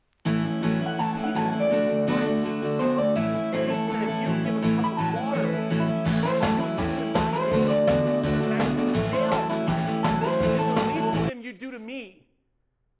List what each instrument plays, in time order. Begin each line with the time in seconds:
0.25 steel-string acoustic guitar A2 E3 A3 C#4 E4, clean electric guitar A2 E3
0.44 clean electric guitar A2 E3, steel-string acoustic guitar A3 C#4 E4
0.61 clean electric guitar A2 F#3, steel-string acoustic guitar A2 E3 A3 C#4 E4
0.80 clean electric guitar A2 E3, steel-string acoustic guitar A3 C#4 E4
0.86 clean electric guitar F#5
0.98 clean electric guitar A2 E3 A5, steel-string acoustic guitar E3 A3 C#4 E4
1.11 clean electric guitar F#5
1.16 clean electric guitar A2 E3, steel-string acoustic guitar A3 C#4 E4
1.24 clean electric guitar F#5
1.34 clean electric guitar A2 F#3 A5, steel-string acoustic guitar A2 E3 A3 C#4 E4
1.48 clean electric guitar A2 F#5
1.53 clean electric guitar E3, steel-string acoustic guitar A3 C#4 E4
1.60 clean electric guitar D5
1.70 steel-string acoustic guitar D3 A3 D4 F#4, clean electric guitar D3 A3
1.88 clean electric guitar D3 A3, steel-string acoustic guitar A3 D4 F#4
2.07 clean electric guitar D3 B3, steel-string acoustic guitar D3 A3 D4 F#4
2.25 clean electric guitar D3 A3, steel-string acoustic guitar A3 D4 F#4
2.43 clean electric guitar D3 A3, steel-string acoustic guitar D3 A3 D4 F#4
2.62 clean electric guitar D3 A3, steel-string acoustic guitar A3 D4 F#4
2.79 clean electric guitar D3 B3 C5, steel-string acoustic guitar D3 A3 D4 F#4
2.98 clean electric guitar D3 A3 D5, steel-string acoustic guitar A3 D4 F#4
3.15 steel-string acoustic guitar A2 E3 A3 C#4 E4, clean electric guitar A2 E3 E5
3.34 clean electric guitar A2 E3, steel-string acoustic guitar A3 C#4 E4
3.52 clean electric guitar A2 F#3 C5, steel-string acoustic guitar A2 E3 A3 C#4 E4
3.70 clean electric guitar A2 E3 A4, steel-string acoustic guitar A3 C#4 E4
3.88 clean electric guitar A2 E3 A4, steel-string acoustic guitar E3 A3 C#4 E4
4.06 clean electric guitar A2 E3 A4, steel-string acoustic guitar A3 C#4 E4
4.25 steel-string acoustic guitar A2 E3 A3 C#4 E4, clean electric guitar A2 F#3
4.43 clean electric guitar A2 E3, steel-string acoustic guitar A3 C#4 E4
4.62 clean electric guitar A2 E3, steel-string acoustic guitar A2 E3 A3 C#4 E4
4.80 clean electric guitar A2 E3 B5, steel-string acoustic guitar A3 C#4 E4
4.97 clean electric guitar A2 F#3 A5, steel-string acoustic guitar A2 E3 A3 C#4 E4
5.09 clean electric guitar F#5
5.15 clean electric guitar A2 E3, steel-string acoustic guitar A3 C#4 E4
5.21 clean electric guitar E5
5.33 clean electric guitar A2 E3 C#5, steel-string acoustic guitar E3 A3 C#4 E4
5.45 clean electric guitar B4
5.52 clean electric guitar A2 E3, steel-string acoustic guitar A3 C#4 E4
5.57 clean electric guitar A4
5.68 clean electric guitar A2 F#3 F#4, steel-string acoustic guitar A2 E3 A3 C#4 E4
5.80 clean electric guitar E4
5.87 clean electric guitar A2 E3, steel-string acoustic guitar A3 C#4 E4
6.04 steel-string acoustic guitar A2 E3 A3 C#4 E4, upright bass A2, clean electric guitar A2 E3, kick, snare, crash
6.15 snare
6.22 clean electric guitar A2 E3 C5, steel-string acoustic guitar A3 C#4 E4, muted upright bass stroke, snare
6.33 snare
6.40 upright bass F#2, clean electric guitar A2 F#3 A4, steel-string acoustic guitar E3 A3 C#4 E4, kick, snare, hi-hat pedal
6.59 clean electric guitar A2 F#3 E4, steel-string acoustic guitar A3 C#4 E4, muted upright bass stroke, snare
6.77 upright bass E2, steel-string acoustic guitar A2 E3 A3 C#4 E4, clean electric guitar A2 E3 G4, kick, snare
6.88 snare
6.96 clean electric guitar A2 E3, steel-string acoustic guitar A3 C#4 E4, muted upright bass stroke, snare
7.14 upright bass C#2, clean electric guitar A2 F#3 A4, steel-string acoustic guitar E3 A3 C#4 E4, kick, snare, hi-hat pedal
7.32 clean electric guitar A2 F#3 C5, steel-string acoustic guitar A3 C#4 E4, muted upright bass stroke, snare
7.43 snare
7.50 upright bass D2, clean electric guitar D3 A3, steel-string acoustic guitar D3 A3 D4 F#4, kick, snare
7.61 snare
7.68 clean electric guitar D3 A3 D5, steel-string acoustic guitar A3 D4 F#4, muted upright bass stroke, snare
7.87 upright bass E2, clean electric guitar D3 B3, steel-string acoustic guitar D3 A3 D4 F#4, kick, snare, hi-hat pedal
8.05 clean electric guitar D3 B3, steel-string acoustic guitar A3 D4 F#4, muted upright bass stroke, snare
8.23 upright bass D2, clean electric guitar D3 A3, steel-string acoustic guitar D3 A3 D4 F#4, kick, snare
8.33 snare
8.40 clean electric guitar D3 A3, steel-string acoustic guitar A3 D4 F#4, muted upright bass stroke, snare
8.58 upright bass B1, steel-string acoustic guitar D3 A3 D4 F#4, clean electric guitar D3 B3, kick, snare, hi-hat pedal
8.77 clean electric guitar D3 B3, steel-string acoustic guitar A3 D4 F#4, muted upright bass stroke, snare
8.87 snare
8.93 upright bass A1, steel-string acoustic guitar A2 E3 A3 C#4 E4, clean electric guitar A2 E3, kick, snare
9.05 snare
9.12 clean electric guitar A2 E3 C5, steel-string acoustic guitar A3 C#4 E4, muted upright bass stroke, snare
9.22 snare
9.30 upright bass G1, clean electric guitar A2 F#3 A4, steel-string acoustic guitar E3 A3 C#4 E4, kick, snare, hi-hat pedal
9.49 clean electric guitar A2 F#3 E4, steel-string acoustic guitar A3 C#4 E4, muted upright bass stroke, snare
9.67 upright bass A1, steel-string acoustic guitar A2 E3 A3 C#4 E4, clean electric guitar A2 E3 G4, kick, snare
9.77 snare
9.85 clean electric guitar A2 E3, steel-string acoustic guitar A3 C#4 E4, muted upright bass stroke, snare
10.03 upright bass B1, clean electric guitar A2 F#3 A4, steel-string acoustic guitar E3 A3 C#4 E4, kick, snare, hi-hat pedal
10.21 clean electric guitar A2 F#3 C5, steel-string acoustic guitar A3 C#4 E4, muted upright bass stroke, snare
10.31 snare
10.40 upright bass C#2, clean electric guitar A2 E3, steel-string acoustic guitar A2 E3 A3 C#4 E4, kick, snare
10.50 snare
10.58 clean electric guitar A2 E3 A4, steel-string acoustic guitar A3 C#4 E4, muted upright bass stroke, snare
10.67 snare
10.76 upright bass A1, clean electric guitar A2 F#3, steel-string acoustic guitar E3 A3 C#4 E4, kick, snare, hi-hat pedal
10.94 clean electric guitar A2 F#3, steel-string acoustic guitar A3 C#4 E4, muted upright bass stroke, snare
11.12 upright bass B1, clean electric guitar A2 E3, steel-string acoustic guitar A2 E3 A3 C#4 E4, kick, snare
11.22 snare